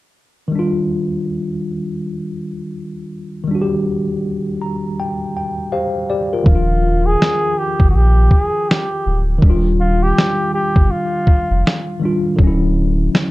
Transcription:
0.48 D#3 G3
0.55 D4 F4
3.44 D#3 G3
3.51 D4 F#4
3.62 G4
4.62 A#5
5.00 G5
5.37 G5
5.72 G4 C5 F5
6.10 G4 D5
6.33 F4 A#4
6.44 D#1 D#3 F3 F4, kick
6.51 D4 F4
7.06 G#4
7.22 snare
7.58 G4
7.80 G1, kick
7.90 F#4
7.95 A#1 G4
8.31 G#4, kick
8.69 G4, snare
9.06 D1
9.38 D#3 G3, kick
9.43 D#1 D4
9.50 F4
9.80 F4
10.03 G4
10.18 snare
10.54 G4
10.76 G1, kick
10.91 F4
11.27 kick
11.51 F1
11.67 snare
12.00 D#3 G3 D4
12.05 F4
12.36 D1 D3 F#3, kick
12.44 C#4 E4
13.15 snare

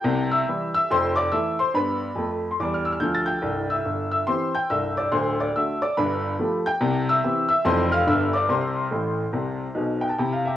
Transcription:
Already playing: G5 G6
0.04 C2 C3
0.31 E5 E6
0.48 E3 G3 E4
0.75 E5 E6
0.91 F1 F2 C5 C6
1.16 D5 D6
1.32 E3 A3 A4 E5 E6
1.59 C5 C6
1.74 G2 B3 B4 B5
2.16 F2 A3
2.51 C6
2.60 E2 G3 D6
2.74 F6
2.85 E6
2.93 F6
3.00 D2 F3 G6
3.15 A6
3.26 G5 G6
3.42 C1 C2
3.70 E5 E6
3.85 G1
4.11 E5 E6
4.27 E3 C4 G4 C5 C6
4.55 G5 G6
4.70 C1 C2 E5 E6
4.97 D5 D6
5.12 D1 D2 C5 C6
5.40 D5 D6
5.56 D3 A3 F#4 E5 E6
5.82 D5 D6
5.97 G1 G2 B4 B5
6.39 F3 A3 G4
6.66 G5 G6
6.81 C2 C3
7.09 E5 E6
7.24 E3 C4 G4
7.49 E5 E6
7.65 F1 F2 E3 C4 A4 C5 C6
7.92 F5 F6
8.07 G1 G2 D3 B3 G4 E5 E6
8.33 D5 D6
8.49 C2 C3 C5 C6
8.91 A1 A2
9.33 C2 C3
9.75 B1 B2
10.01 G5
10.09 A5
10.18 C3 E4 G5
10.33 F5
10.45 G4 E5

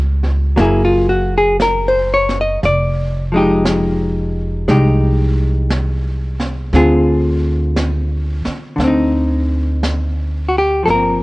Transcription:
Already playing: C#2 G3 D4 F4 A#4
0.23 snare
0.56 F#1 F#3 A#3 E4, brush sweep, snare
0.61 G#4
0.85 F4
1.10 F#4
1.38 G#4
1.60 A#4, brush sweep, snare, hi-hat pedal
1.88 C5
2.14 C#5
2.29 snare
2.41 D#5
2.63 F1 D5, brush sweep, snare
3.32 F3 G#3 D#4
3.37 G4
3.65 brush sweep, snare, hi-hat pedal
4.68 C2 G#3 D#4 G4, brush sweep, snare
5.70 brush sweep, snare, hi-hat pedal
6.39 snare
6.72 D2 D3 C4 F4 G#4, brush sweep, snare
7.77 brush sweep, snare, hi-hat pedal
8.45 muted upright bass stroke, snare
8.76 D2 D3, brush sweep, snare
8.84 C4 D#4
9.83 brush sweep, snare, hi-hat pedal
10.48 F#4
10.58 G4
10.83 F3 A4, brush sweep, snare
10.87 G1 A#3 A#4
10.94 C4

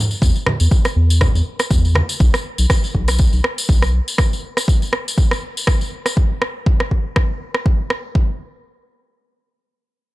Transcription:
0.11 tambourine
0.22 E2, kick, tambourine
0.36 tambourine
0.46 cross-stick, high conga, low conga
0.60 E2, tambourine
0.71 kick, tambourine
0.85 cross-stick, tambourine
0.96 E2
1.10 tambourine
1.21 kick, cross-stick, tambourine, low conga
1.35 E2, tambourine
1.59 cross-stick, tambourine
1.71 E2, kick, tambourine
1.85 tambourine
1.95 cross-stick, high conga
2.09 tambourine
2.20 B1, kick, tambourine
2.34 cross-stick, tambourine
2.58 B1, tambourine
2.70 kick, cross-stick, tambourine
2.84 tambourine
2.95 B1, kick
3.08 cross-stick, tambourine
3.18 kick, tambourine
3.33 B1, tambourine
3.44 cross-stick
3.58 tambourine
3.69 B1, kick, tambourine
3.82 cross-stick, tambourine
4.08 tambourine
4.18 kick, cross-stick, tambourine
4.33 tambourine
4.57 cross-stick, tambourine
4.68 kick, tambourine
4.82 tambourine
4.93 cross-stick
5.08 tambourine
5.18 kick, tambourine
5.31 cross-stick, tambourine
5.57 tambourine
5.67 kick, cross-stick
5.81 tambourine
6.06 cross-stick, tambourine
6.17 kick
6.42 cross-stick
6.66 kick
6.80 cross-stick
6.91 kick
7.16 kick, cross-stick
7.54 cross-stick
7.66 kick
7.90 cross-stick
8.15 kick

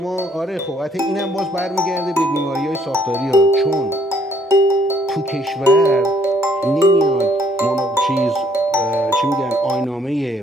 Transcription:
Already playing: E4 B4
0.18 E5
0.59 B4
0.99 E4 G5
1.19 B4
1.38 G5
1.58 E5
1.77 G5 A5
1.97 E5
2.16 E4 B5
2.36 B4
2.55 G5
2.75 E5
2.95 G5 A5
3.14 E5
3.33 G4 G5
3.53 E5
3.73 G5
3.92 E5
4.11 F#5 G5
4.31 E5
4.51 G4 G5
4.70 G5
4.90 E5
5.09 G5
5.28 E5
5.47 G5
5.66 G4 B5
5.85 D5
6.05 G5
6.24 D5
6.43 G5 C6
6.63 D5
6.82 G4 D6
7.01 G5
7.20 D5
7.40 G5
7.59 D5 C6
7.78 G5
7.97 B4 B5
8.17 D5
8.35 G5
8.55 D5
8.74 G5 A5
8.93 D5
9.12 B4 B5
9.32 G5
9.51 D5
9.70 G5

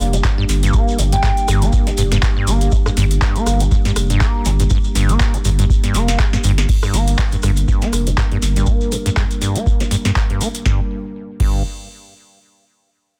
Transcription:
Already playing: G3 A#3 D4 G4
0.00 F1
0.13 G2, closed hi-hat, shekere
0.24 G2, kick, clap, shekere
0.38 G2
0.49 G1, snare, open hi-hat, shekere
0.63 G2, closed hi-hat, shekere
0.73 A#3, kick, shekere
0.88 shekere
0.99 G1 G2, open hi-hat, shekere
1.12 G2 G5, closed hi-hat, shekere
1.23 G2, kick, clap, shekere
1.37 closed hi-hat, shekere
1.48 G1 G2, cross-stick, open hi-hat, shekere
1.62 A#3, closed hi-hat, shekere
1.73 kick, shekere
1.87 G2, snare, closed hi-hat, shekere
1.97 F1 G2, open hi-hat, shekere
2.12 G2, snare, closed hi-hat, shekere
2.23 kick, clap, shekere
2.37 G2
2.47 G1 A#3, open hi-hat, shekere
2.61 closed hi-hat, shekere
2.72 G2, kick, shekere
2.86 G2, cross-stick, shekere
2.97 G1 G2, snare, open hi-hat, shekere
3.11 closed hi-hat, shekere
3.22 G2, kick, clap, shekere
3.36 A#3, closed hi-hat, shekere
3.47 G1, cross-stick, open hi-hat, shekere
3.60 G2, closed hi-hat, shekere
3.71 G2, kick, shekere
3.85 G2, snare, closed hi-hat, shekere
3.96 F1, cross-stick, open hi-hat, shekere
4.10 G2, closed hi-hat, shekere
4.21 A#3, kick, clap, shekere
4.45 G1 G2, snare, open hi-hat, shekere
4.59 G2, closed hi-hat, shekere
4.70 G2, kick, shekere
4.84 shekere
4.95 G1 G2, snare, open hi-hat, shekere
5.09 A#3, closed hi-hat, shekere
5.20 kick, clap, shekere
5.34 G2, closed hi-hat, shekere
5.45 G1 G2, open hi-hat, shekere
5.59 G2, closed hi-hat, shekere
5.70 kick, shekere
5.84 G2, snare, closed hi-hat, shekere
5.94 F1 A#3, snare, open hi-hat, shekere
6.08 snare, closed hi-hat, shekere
6.19 G2, kick, clap, shekere
6.33 G2, snare, shekere
6.44 G1 G2, open hi-hat, shekere
6.58 snare, closed hi-hat, shekere
6.69 G3 A#3 D4 A#4, kick, crash, shekere
6.82 G2, cross-stick, shekere
6.94 G1 A#3, snare, open hi-hat, shekere
7.07 closed hi-hat, shekere
7.18 G2, kick, clap, shekere
7.32 G2, closed hi-hat, shekere
7.42 G1 G2, cross-stick, open hi-hat, shekere
7.56 closed hi-hat, shekere
7.68 G2, kick, shekere
7.82 A#3, snare, closed hi-hat, shekere
7.93 F1, cross-stick, open hi-hat, shekere
8.07 G2, closed hi-hat, shekere
8.18 G2, kick, clap, shekere
8.32 G2, closed hi-hat
8.42 G1, snare, open hi-hat, shekere
8.56 G2, closed hi-hat, shekere
8.66 A#3, kick, shekere
8.81 shekere
8.92 G2, open hi-hat, shekere
9.06 G2, closed hi-hat, shekere
9.17 G2, kick, clap, shekere
9.31 closed hi-hat, shekere
9.42 G2, open hi-hat, shekere
9.55 A#3, closed hi-hat, shekere
9.66 kick, shekere
9.80 G2, snare, closed hi-hat, shekere
9.91 G2, open hi-hat, shekere
10.05 G2, snare, closed hi-hat, shekere
10.16 kick, clap, shekere
10.30 G2, closed hi-hat
10.41 A#3, open hi-hat, shekere
10.54 closed hi-hat, shekere
10.65 G1 G2 G3 A#3 D4 A#4, kick, snare
11.40 G1 G2, kick, crash

